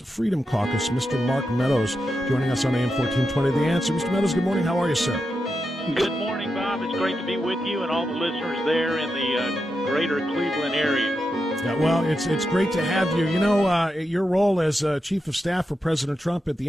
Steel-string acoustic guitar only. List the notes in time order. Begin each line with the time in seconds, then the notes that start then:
0.62 B3 D#4 F#4 B4
0.80 B3 D#4 F#4 B4
0.95 B3 D#4 F#4 B4
1.11 B3 D#4 F#4 B4
1.27 B3 D#4 F#4 B4
1.43 B3 D#4 F#4 B4
1.59 F#3 G#3 C#4 F#4 G#4
1.77 G#3 C#4 F#4 G#4
1.92 G#3 C#4 F#4 G#4
2.07 F#3 G#3 C#4 F#4 G#4
2.25 G#3 C#4 F#4 G#4
2.41 G#3 C#4 F#4 G#4
2.56 C#4 E4 G#4 C#5
2.74 C#4 E4 G#4 C#5
2.89 C#4 E4 G#4 C#5
3.05 C#4 E4 G#4 C#5
3.22 C#4 E4 G#4 C#5
3.37 C#4 E4 G#4 C#5
3.53 F#3 A#3 C#4 F#4 G#4
3.70 A#3 C#4 F#4 G#4
3.85 A#3 C#4 F#4 G#4
4.01 F#3 A#3 C#4 F#4 G#4
4.20 A#3 C#4 F#4 G#4
4.36 A#3 C#4 F#4 G#4
4.51 G#3 B3 D#4 G#4 A#4
4.69 B3 D#4 G#4 A#4
4.85 B3 D#4 G#4 A#4
4.99 G#3 B3 D#4 G#4 A#4
5.17 B3 D#4 G#4 A#4
5.32 B3 D#4 G#4 A#4
5.47 E3 G#3 B3 E4
5.64 E3 G#3 B3 E4
5.80 E3 G#3 B3 E4
5.95 E3 G#3 B3 E4
6.13 E3 G#3 B3 E4
6.28 E3 G#3 B3 E4
6.44 F#3 A#3 C#4 F#4
6.61 F#3 A#3 C#4 F#4
6.77 F#3 A#3 C#4 F#4
6.93 F#3 A#3 C#4 F#4
7.11 F#3 A#3 C#4 F#4
7.26 F#3 A#3 C#4 F#4
7.43 B3 D#4 F#4 B4
7.60 B3 D#4 F#4 B4
7.76 B3 D#4 F#4 B4
7.91 B3 D#4 F#4 B4
8.09 B3 D#4 F#4 B4
8.24 B3 D#4 F#4 B4
8.40 B3 D#4 F#4 B4
8.57 B3 D#4 F#4 B4
8.73 B3 D#4 F#4 B4
8.88 B3 D#4 F#4 B4
9.06 B3 D#4 F#4 B4
9.21 B3 D#4 F#4 B4
9.37 F#3 G#3 C#4 F#4 G#4
9.54 G#3 C#4 F#4 G#4
9.70 G#3 C#4 F#4 G#4
9.85 F#3 G#3 C#4 F#4 G#4
10.02 G#3 C#4 F#4 G#4
10.17 G#3 C#4 F#4 G#4
10.33 C#4 E4 G#4 C#5
10.52 C#4 E4
10.67 C#4 E4 G#4 C#5
10.83 C#4 E4 G#4 C#5
11.01 C#4 E4 G#4 C#5
11.16 C#4 E4 G#4 C#5
11.31 F#3 A#3 C#4 F#4 G#4
11.49 A#3 C#4 F#4 G#4
11.64 A#3 C#4 F#4 G#4
11.80 F#3 A#3 C#4 F#4 G#4
11.98 A#3 C#4 F#4 G#4
12.13 A#3 C#4 F#4 G#4
12.27 G#3 B3 D#4 G#4 A#4
12.46 B3 D#4 G#4 A#4
12.61 B3 D#4 G#4 A#4
12.77 G#3 B3 D#4 G#4 A#4
12.95 B3 D#4 G#4 A#4
13.10 B3 D#4 G#4 A#4
13.25 E3 G#3 B3 E4
13.43 E3 G#3 B3 E4
13.58 E3 G#3 B3 E4